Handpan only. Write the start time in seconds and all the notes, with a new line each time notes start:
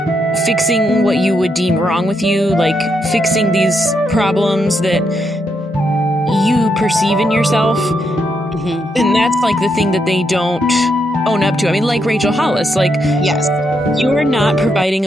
Already playing: G4 A4
0.06 E3 E4
0.34 G5
0.62 E5
0.88 B3 B4
1.15 F#5
1.43 E5
1.69 E3 A3 E5
2.23 D5
2.49 E3 A3
3.04 E3 C5
3.31 E3 A3 E5
3.86 D5
4.12 E3 A3
4.67 E3 C5
4.93 E3 G3 D5
5.47 C5
5.74 D3 G3
6.28 E3 B4
6.55 E3 G3
6.83 F#5
6.96 E5
7.10 D5
7.24 C5
7.36 D3 G3 B4
7.50 A4
7.63 G4
7.77 F#4
7.90 E3 E4
8.04 F#4
8.17 E3 E4 G5
8.72 G5
8.98 B3 E4
9.52 E3
9.80 E3 E4 G5
10.34 G5
10.61 B3 E4
11.14 E3 G5
11.42 D3 D4 G5
11.96 G4
12.23 A3 D4
12.77 D3 F#5
13.04 D3 D4
13.18 F#5
13.32 E5
13.45 D5
13.59 C5
13.72 B4
13.85 A3 D4 A4
13.99 G4
14.12 A4
14.26 G4
14.39 D3 F#4
14.53 E4
14.67 E4